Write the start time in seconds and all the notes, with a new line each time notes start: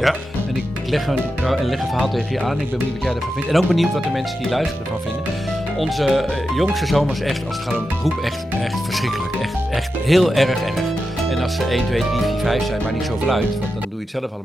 Already playing: D#2
0.15 C4 D#4 G#4, high bongo, high conga, high timbale, claves
0.34 A1 D#3 G#3 C4 D#4 G#4, high bongo, low bongo, high conga, low timbale, short guiro
0.56 high conga, high timbale, short guiro
0.76 E3 G3 C4 E4, high bongo, high timbale, long guiro, claves
0.96 G3 C4 E4 F5, high conga
1.07 D#5
1.16 E3 G3 C4 E4 E5, high bongo, high conga, high timbale, short guiro
1.28 G4
1.38 E2 G3 C4 E4 B4, high conga, low conga, high timbale, short guiro, claves
1.49 E5
1.58 D5, muted nylon-string guitar stroke, high bongo, high conga, low conga, high timbale, long guiro
1.69 F5
1.78 G3 C4 E4 G5, high conga
1.89 A5
1.98 G#1 E3 G3 C4 E4 G5, high bongo, low bongo, high conga, high timbale, low timbale, short guiro, claves
2.19 short guiro
2.39 D#3 G#3 C4 D#4 G#4, high bongo, high conga, high timbale, long guiro
2.60 C4 D#4 G#4, high bongo, high conga, high timbale
2.80 D#3 G#3 C4 D#4 G#4, high bongo, high conga, high timbale, short guiro, claves
3.01 D#2 C4 D#4 G#4 B5, high bongo, high conga, short guiro
3.21 C6, muted nylon-string guitar stroke, high bongo, high conga, high timbale, long guiro
3.42 C4 D#4 G#4, high bongo, high conga, high timbale, claves
3.62 A1 D#3 G#3 C4 D#4 G#4, high bongo, low bongo, high conga, high timbale, short guiro
3.83 G#5, high conga, low timbale, short guiro
4.04 E3 G3 C4 E4 G5, high bongo, high timbale, long guiro, claves
4.24 G3 C4 E4 F5, high conga
4.44 E3 G3 C4 E4 E5, high bongo, high conga, high timbale, short guiro
4.65 E2 G3 C4 E4 D5, high conga, low conga, high timbale, short guiro, claves
4.86 C5, muted nylon-string guitar stroke, high bongo, high conga, high timbale, long guiro
5.06 G3 C4 E4 C#5, high conga
5.26 G#1 E3 G3 C4 E4 D5, high bongo, low bongo, high conga, high timbale, short guiro, claves
5.47 E5, high conga, short guiro
5.67 D#3 G#3 C4 D#4 G#4 F5, high bongo, high conga, high timbale, long guiro
5.87 C4 D#4 G#4 G5, high bongo, high conga, high timbale
6.07 D#3 G#3 C4 D#4 G#4 G#5, high bongo, high conga, high timbale, short guiro, claves
6.28 D#2 C4 D#4 G#4 A#5, high bongo, high conga, short guiro
6.48 C6, muted nylon-string guitar stroke, high bongo, high conga, high timbale, long guiro
6.68 C4 D#4 G#4 G#5, high bongo, high conga, high timbale, claves
6.89 A1 D#3 G#3 C4 D#4 G#4, high bongo, low bongo, high conga, short guiro
7.09 high conga, high timbale, short guiro
7.29 E3 G3 C4 E4, high bongo, high conga, high timbale, long guiro, claves
7.50 G3 C4 E4 E6, high conga
7.71 E3 G3 C4 E4 D6, high bongo, high conga, high timbale, short guiro
7.90 E2 G3 C4 E4 B5, high conga, low conga, high timbale, short guiro, claves
8.11 C6, muted nylon-string guitar stroke, high bongo, high conga, low conga, high timbale, long guiro
8.31 G3 C4 E4 E5, high conga
8.52 G#1 E3 G3 C4 E4 G5, high bongo, low bongo, high conga, high timbale, short guiro, claves
8.73 B5, high conga, short guiro
8.92 D#3 G#3 C4 D#4 G#4 C6, high bongo, high conga, high timbale, long guiro
9.07 D6
9.13 C4 D#4 G#4, high bongo, high conga, high timbale
9.20 C6
9.34 D#3 G#3 C4 D#4 G#4 A#5, high bongo, high conga, high timbale, short guiro, claves
9.54 C2 C4 D#4 G#4 G5, high bongo, high conga, short guiro
9.74 F5, muted nylon-string guitar stroke, high bongo, high conga, high timbale, long guiro
9.94 C4 D#4 G#4 C5, high bongo, high conga, high timbale, claves
10.09 high timbale
10.15 A1 D#3 G#3 C4 D#4 G#4, high bongo, low bongo, high conga, short guiro
10.22 low timbale
10.35 C5, high conga, low timbale, short guiro
10.55 E3 G3 C4 E4 C5, cowbell, high conga, low agogo, long guiro, claves
10.76 E3 E4 E5, high conga, low agogo
10.97 G3 G4 A4, cowbell, high conga, short guiro
11.17 E2 E3 G3 C4 E4 E5, cowbell, high conga, low conga, low agogo, short guiro, claves
11.37 muted nylon-string guitar stroke, cowbell, high conga, long guiro
11.58 G3 C4 E4 G4 A4 C5, high conga, low agogo
11.78 G#1 E3 G3 C4 E4, cowbell, high conga, low agogo, short guiro, claves
11.98 D#3 D#4 D5 D#5, cowbell, short guiro
12.19 D#3 G#3 C4 D#4 G#4 D#5, cowbell, high conga, low agogo, long guiro
12.40 G#3 G#4 C5, high conga, low agogo
12.60 cowbell, high conga, low agogo, short guiro, claves
12.80 D#2 D#3 G#3 C4 D#4 G#4 D#5, cowbell, high conga, short guiro
13.00 D#3 D#4 D#5, muted nylon-string guitar stroke, cowbell, high conga, low agogo, long guiro
13.21 G#3 C4 D#4 G#4 C5, high conga, low agogo, claves
13.41 A1 G#3 C4 D#4 G#4, cowbell, high conga, low timbale, short guiro
13.62 cowbell, high conga, low agogo, short guiro
13.82 E3, low agogo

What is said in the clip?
Ja. En ik, ik, leg een, ik leg een verhaal tegen je aan. Ik ben benieuwd wat jij ervan vindt. En ook benieuwd wat de mensen die luisteren ervan vinden. Onze eh, jongste zoon was echt, als het gaat om het roep, echt, echt verschrikkelijk. Echt, echt heel erg erg. En als ze 1, 2, 3, 4, 5 zijn, maar niet zoveel uit. Want dan doe je het zelf allemaal.